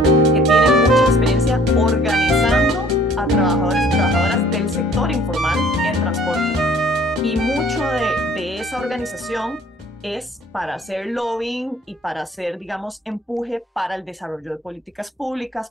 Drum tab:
HH |xxxxxxxx|xxxxxxxx|xxxxxxxx|xxxxxxxx|
SD |r--r--r-|--r--r--|r--r--r-|--r--r--|
BD |o--oo--o|o--oo--o|o--oo--o|o--oo--o|

HH |xxxxxxxx|xxxxxxxx|xxxxxxxx|xxxxxxxx|
SD |r--r--r-|--r--r--|r--r--r-|--r--r--|
BD |o--oo--o|o--oo--o|o--oo--o|o--oo--o|